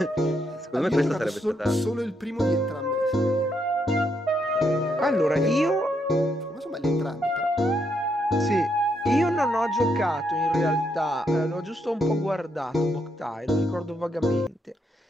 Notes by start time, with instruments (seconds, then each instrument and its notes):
Already playing: soft synth lead D#5
0.17 fm electric piano D#3 C#4 F4 G#4 A#4
0.92 fm electric piano D#3 C#4 F4 G#4 A#4
1.65 fm electric piano G#2 C4 D#4 F4 A#4
2.39 fm electric piano G#2 C4 D#4 F4 A#4, soft synth lead C5
3.13 fm electric piano G#2 C4 D#4 F4 A#4
3.52 soft synth lead F5
3.87 fm electric piano G#2 C4 D#4 F4 A#4, soft synth lead F5
4.27 soft synth lead D#5
4.61 fm electric piano D#3 C#4 F4 G#4 A#4
4.99 soft synth lead C#5
5.35 fm electric piano D#3 C#4 F4 G#4 A#4
5.93 fm electric piano G#4 A#4
6.10 fm electric piano D#3 C#4 F4 G#4 A#4
6.84 fm electric piano D#3 C#4 F4 G#4 A#4
7.22 soft synth lead F5
7.57 fm electric piano G#2 C4 D#4 F4 A#4, soft synth lead G#5
8.31 fm electric piano G#2 C4 D#4 F4 A#4, soft synth lead G#5
9.05 fm electric piano G#2 C4 D#4 F4 A#4
9.43 soft synth lead A#5
9.80 fm electric piano G#2 C4 D#4 F4 A#4
10.17 soft synth lead G#5
10.54 fm electric piano D#3 C#4 F4 G#4 A#4
11.27 fm electric piano D#3 C#4 F4 G#4 A#4
11.84 fm electric piano G#4 A#4
12.01 fm electric piano D#3 C#4 F4 G#4 A#4
12.74 fm electric piano D#3 C#4 F4 G#4 A#4
13.48 fm electric piano G#2 C4 D#4 F4 A#4
14.22 fm electric piano G#2 C4 D#4 F4 A#4, soft synth lead C5